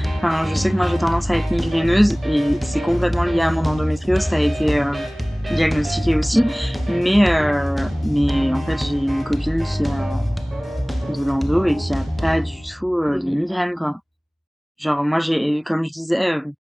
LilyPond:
<<
  \new Staff \with { instrumentName = "Clean electric guitar" } { \time 4/4 \key ees \major \tempo 4 = 116 <ees' g' c''>16 r16 <ees' g' c''>16 <ees' g' c''>16 r8 <ees' g' c''>16 r8. <ees' g' c''>16 r8 <ees' g' d''>16 r8 | r16 <ees' bes' d''>16 <ees' bes' d''>16 r8 <ees' bes' d''>16 r8. <g' bes' d''>16 r4. | <g' c'' ees''>16 r16 <g' c'' ees''>16 <g' c'' ees''>16 r8 <g' c'' ees''>16 r8. <g' c'' ees''>16 r8 <g' c'' f''>16 r8 | r16 <ees' bes' d''>16 <ees' bes' d''>16 r8 <ees' bes' d''>16 r8. <aes ees' g'>8 r4 r16 |
<ees' g' c''>16 r16 <ees' g' c''>16 <ees' g' c''>16 r8 <ees' g' c''>16 r8. <ees' g' c''>16 r8 <ees' g' d''>16 r8 | r16 <ees' bes' d''>16 <ees' bes' d''>16 r8 <ees' bes' d''>8 r8 <aes ees' g'>16 <aes ees' g'>16 r8. <ees' g' c''>16 r16 | r1 | }
  \new Staff \with { instrumentName = "Picked electric bass" } { \clef bass \time 4/4 \key ees \major ees,16 r8 g,8 r16 ees,8 aes,,8 aes,,8 r8 bes,,8 | c,16 r8 c,8 r16 bes,,8 ees,16 f,16 ees,16 ees,16 ees16 ees,16 r16 d,16 | ees,8. c,16 c,8 r8 aes,,8 g,,8 g,,8 bes,,8 | c,8. c,16 r16 c16 r16 c,16 f,,16 f,,16 f,8 r16 ees,16 c,16 d,16 |
ees,8. c,8 r16 c,8 aes,,8 g,,8 g,,8 bes,,8 | c,8. c,16 r16 c16 r16 c,16 f,,16 f,,16 f,8 r16 ees,16 ees,8 | r1 | }
  \new DrumStaff \with { instrumentName = "Drums" } \drummode { \time 4/4 <hh bd>8 hho16 <hh sn>16 <hh bd sn>8 hho16 hh16 <hh bd>8 hho16 hh16 <hh bd sn>8 hho16 hh16 | <hh bd>8 hho16 <hh sn>16 <hh bd sn>8 hho16 hh16 <hh bd>8 hho16 hh16 <hh bd sn>8 hho16 hh16 | <cymc bd>8 hho16 hh16 <hh bd sn>8 hho16 hh16 <hh bd>8 hho16 hh16 <hh bd sn>8 hho16 hh16 | <hh bd>8 hho16 <hh sn>16 <hh bd sn>8 hho16 hh16 <hh bd>8 hho16 hh16 <hh bd sn>8 hho16 hh16 |
<hh bd>8 hho16 <hh sn>16 <hh bd sn>8 hho16 hh16 <hh bd>8 hho16 hh16 <hh bd sn>8 hho16 hh16 | <hh bd>8 hho16 hh16 <hh bd sn>8 hho16 hh16 <hh bd>8 hho16 hh16 <bd sn>8 <cymc bd>8 | r4 r4 r4 r4 | }
>>